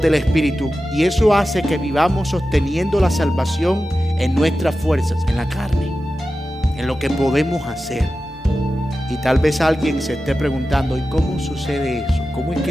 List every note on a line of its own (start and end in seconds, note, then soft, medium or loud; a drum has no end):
0.00 0.24 C2 medium
0.00 0.29 G3 medium
0.00 0.29 A#3 medium
0.00 0.28 D4 medium
0.00 0.29 E4 medium
0.00 0.29 C5 medium
0.00 0.72 E5 loud
0.25 1.14 D2 loud
0.25 1.28 F3 medium
0.25 1.29 C4 medium
0.25 1.30 D4 medium
0.25 kick loud
0.25 closed hi-hat medium
0.29 1.30 E3 medium
0.29 1.31 A4 medium
0.73 1.60 F5 loud
0.73 closed hi-hat medium
1.18 2.05 D2 loud
1.18 kick loud
1.18 closed hi-hat medium
1.61 2.64 F3 medium
1.61 2.65 C4 medium
1.61 2.66 D4 medium
1.61 2.51 A5 medium
1.61 snare loud
1.61 closed hi-hat medium
1.66 2.67 E4 medium
1.66 2.67 C5 medium
2.08 2.51 C2 medium
2.08 closed hi-hat medium
2.54 2.96 D2 medium
2.54 2.98 A5 loud
2.54 kick loud
2.54 closed hi-hat medium
2.98 3.87 E2 loud
2.98 4.01 G3 medium
2.98 4.02 A#3 medium
2.98 4.03 D4 medium
2.98 3.47 A#5 loud
2.98 kick loud
2.98 closed hi-hat medium
3.03 4.03 E4 medium
3.03 4.04 A#4 loud
3.45 4.37 G5 loud
3.45 closed hi-hat medium
3.90 4.78 E2 loud
3.90 closed hi-hat medium
4.35 5.38 G3 medium
4.35 5.38 A#3 medium
4.35 5.39 D4 medium
4.35 5.27 A5 loud
4.35 snare loud
4.35 closed hi-hat medium
4.39 5.40 E4 medium
4.39 4.45 A4 medium
4.47 5.44 A#4 medium
4.82 5.24 E2 medium
4.82 closed hi-hat medium
5.27 5.69 C2 medium
5.27 6.20 A5 loud
5.27 kick medium
5.27 closed hi-hat medium
5.71 6.60 D2 loud
5.71 12.70 D3 medium
5.71 6.74 F3 medium
5.71 8.42 A3 medium
5.71 8.42 C4 medium
5.71 6.75 C4 medium
5.71 12.70 D4 medium
5.71 6.76 D4 medium
5.71 kick loud
5.71 closed hi-hat medium
5.76 6.76 E4 medium
5.76 6.77 A4 loud
6.19 7.13 G5 loud
6.19 closed hi-hat medium
6.64 7.56 D2 medium
6.64 kick loud
6.64 closed hi-hat medium
7.08 8.11 F3 medium
7.08 8.11 C4 medium
7.08 8.12 D4 medium
7.08 8.03 F5 medium
7.08 snare loud
7.08 closed hi-hat medium
7.13 8.13 E3 medium
7.13 8.14 A4 medium
7.54 8.01 C2 loud
7.54 closed hi-hat medium
8.00 8.42 A#1 medium
8.00 8.88 A5 loud
8.00 kick medium
8.00 closed hi-hat medium
8.45 9.33 C2 loud
8.45 9.47 G3 medium
8.45 9.47 A#3 medium
8.45 11.16 A#3 medium
8.45 9.48 D4 medium
8.45 11.15 A4 medium
8.45 kick loud
8.45 closed hi-hat medium
8.49 8.54 D#4 medium
8.49 9.50 A4 loud
8.55 9.52 E4 medium
8.91 9.86 G5 loud
8.91 closed hi-hat medium
9.36 10.23 D2 medium
9.36 kick loud
9.36 closed hi-hat medium
9.81 10.83 G3 medium
9.81 10.84 A#3 medium
9.81 10.85 D4 medium
9.81 10.77 E5 loud
9.81 snare loud
9.81 closed hi-hat medium
9.85 10.85 E4 medium
9.85 9.90 G4 medium
9.93 10.89 A4 medium
10.27 10.69 D2 medium
10.27 closed hi-hat soft
10.72 11.15 C2 medium
10.72 11.67 G5 loud
10.72 kick loud
10.72 closed hi-hat medium
11.17 12.05 D2 loud
11.17 12.21 E3 medium
11.17 12.19 F3 medium
11.17 12.70 A3 medium
11.17 12.20 C4 medium
11.17 12.70 C4 medium
11.17 12.20 D4 medium
11.17 kick loud
11.17 closed hi-hat medium
11.22 12.22 A4 loud
11.64 12.57 F5 loud
11.64 closed hi-hat medium
12.09 12.70 D2 medium
12.09 kick loud
12.09 closed hi-hat medium
12.54 12.70 F3 medium
12.54 12.70 C4 medium
12.54 12.70 D4 medium
12.54 12.70 D5 loud
12.54 snare loud
12.54 closed hi-hat medium
12.58 12.70 E3 medium
12.58 12.70 A4 medium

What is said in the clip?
del Espíritu. Y eso hace que vivamos sosteniendo la salvación en nuestras fuerzas, en la carne, en lo que podemos hacer. Y tal vez alguien se esté preguntando, ¿y cómo sucede eso? ¿Cómo es que